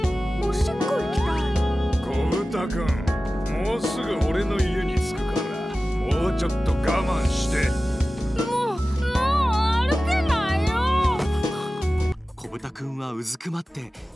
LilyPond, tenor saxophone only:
\new Staff \with { instrumentName = "Tenor saxophone" } { \time 4/4 \key a \major \tempo 4 = 79 fis'8 gis'2. r8 | r4 e'4 fis'8. gis'8. fis'8 | e'8 cis'2. r8 | r4 e'4 fis'8. gis'8. fis'8 | }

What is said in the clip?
んおしっこ行きたい。小豚くんもうすぐ俺の家に着くからもうちょっと我慢して。もうもう歩けないよ小豚くんはうずくまって